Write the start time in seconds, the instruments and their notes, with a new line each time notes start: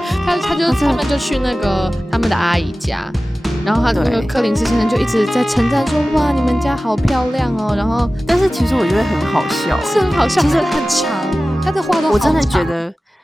Already playing: fm electric piano D#3 F3 G#3 A#3 D#4 F4, tenor saxophone F4
0.11 fingered electric bass F2, tenor saxophone G4, kick, closed hi-hat
0.31 analog polysynth G#3 D#4 G4, closed hi-hat
0.41 analog polysynth G#3 D#4 G4, tenor saxophone G#4, closed hi-hat
0.72 fingered electric bass A#1, tenor saxophone G4, kick, snare, closed hi-hat
0.91 analog polysynth G#3 D#4 G4, tenor saxophone F4, closed hi-hat
1.02 fingered electric bass C2, tenor saxophone D#4, snare, clap, closed hi-hat
1.21 analog polysynth G#3 D#4 G4
1.33 fingered electric bass F#1, tenor saxophone C4, closed hi-hat
1.52 analog polysynth G#3 D#4 G4, closed hi-hat
1.62 fingered electric bass F1, fm electric piano D#3 G3 G#3 F4, analog polysynth G#3 D#4 G4, closed hi-hat
1.93 closed hi-hat
2.13 analog polysynth G#3 D#4 G4, kick, closed hi-hat
2.23 fingered electric bass F2, snare, clap, closed hi-hat
2.53 fingered electric bass F2, analog polysynth G#3 D#4 G4, kick, closed hi-hat
2.74 closed hi-hat
2.84 kick, closed hi-hat
3.14 fingered electric bass A#1, kick, snare, closed hi-hat
3.35 closed hi-hat
3.45 fingered electric bass C2, fm electric piano D#3 G3 G#3 F4, snare, clap, closed hi-hat
3.64 analog polysynth G#3 D#4 G4
3.75 fingered electric bass A#1, fm electric piano C3 G#3 A#3 D#4, kick, closed hi-hat
3.95 analog polysynth C4 D#4 G#4, closed hi-hat
4.05 analog polysynth C4 D#4 G#4, kick, closed hi-hat
4.35 analog polysynth C4 D#4 G#4, tenor saxophone C#4, closed hi-hat
4.56 tenor saxophone D#4, kick, closed hi-hat
4.66 fingered electric bass A#1, analog polysynth C4 D#4 G#4, tenor saxophone F4, snare, clap, closed hi-hat
4.96 fingered electric bass A#2, tenor saxophone G4, kick, closed hi-hat
5.16 analog polysynth C4 D#4 G#4, closed hi-hat
5.26 analog polysynth C4 D#4 G#4, tenor saxophone G#4, closed hi-hat
5.56 fingered electric bass A#2, tenor saxophone G4, kick, snare, closed hi-hat
5.76 analog polysynth C4 D#4 G#4, tenor saxophone F4, closed hi-hat
5.87 fingered electric bass D#2, tenor saxophone D#4, snare, clap, closed hi-hat
6.07 analog polysynth C4 D#4 G#4
6.17 fingered electric bass C#2, fm electric piano C#3 F3 C4 D#4, tenor saxophone F4, closed hi-hat
6.37 analog polysynth C4 D#4 F4, closed hi-hat
6.47 analog polysynth C4 D#4 F4, closed hi-hat
6.78 closed hi-hat
6.98 analog polysynth C4 D#4 F4, kick, closed hi-hat
7.08 fingered electric bass C#2, snare, clap, closed hi-hat
7.38 fingered electric bass C#3, analog polysynth C4 D#4 F4, kick, closed hi-hat
7.59 closed hi-hat
7.68 fingered electric bass C2, fm electric piano C3 G3 A#3 D#4, kick, closed hi-hat
7.99 fingered electric bass G1, kick, closed hi-hat
8.19 closed hi-hat
8.29 fingered electric bass A#1, snare, clap, closed hi-hat
8.50 analog polysynth C4 D#4 A#4
8.56 tenor saxophone F4, kick, closed hi-hat
8.60 fingered electric bass E2, tenor saxophone D#4
8.80 analog polysynth C4 D#4 A#4, closed hi-hat
8.89 fingered electric bass D#2, fm electric piano C#3 D#3 A#3 D#4, analog polysynth C#4 D#4 G4, analog synth pad C#5 G5 D#6, kick, closed hi-hat, crash
9.20 analog polysynth C#4 D#4 G4, tenor saxophone G4, closed hi-hat
9.40 closed hi-hat
9.51 analog polysynth C#4 D#4 G4, tenor saxophone A#4, snare, clap, closed hi-hat
9.71 fingered electric bass C#2
9.81 tenor saxophone G#4, open hi-hat
10.01 fingered electric bass D#2, analog polysynth C#4 D#4 G4, kick, closed hi-hat
10.11 fingered electric bass C#2, fm electric piano D#3 G3 C4 F4, analog polysynth C4 D#4 F4 G4, tenor saxophone G4, analog synth pad C5 F5, kick, closed hi-hat
10.41 fingered electric bass C#3, tenor saxophone F4, kick, snare, closed hi-hat
10.61 analog polysynth C4 D#4 F4 G4, closed hi-hat
10.72 snare, clap, closed hi-hat
10.92 analog polysynth C4 D#4 F4 G4
11.02 tenor saxophone D#4, open hi-hat
11.22 analog polysynth C4 D#4 F4 G4, closed hi-hat
11.32 fingered electric bass D#2, fm electric piano D#3 A#3 C#4 G4, analog polysynth C#4 D#4 G4, analog synth pad C#5, closed hi-hat
11.62 closed hi-hat
11.82 analog polysynth C#4 D#4 G4, closed hi-hat
11.93 snare, clap, closed hi-hat
12.14 fingered electric bass C#2
12.23 fingered electric bass A#1, fm electric piano C#3 A#3 C4 G#4, analog polysynth C4 C#4 G#4, analog synth pad C4 G#5 C#6, open hi-hat
12.44 kick, closed hi-hat
12.54 kick, closed hi-hat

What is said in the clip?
他他就他他们就去那个他们的阿姨家，然后他那个对柯林斯先生就一直在称赞说：“哇，你们家好漂亮哦！”然后但是其实我觉得很好笑、欸，是很好笑，其实很长，他的话都我真的觉得，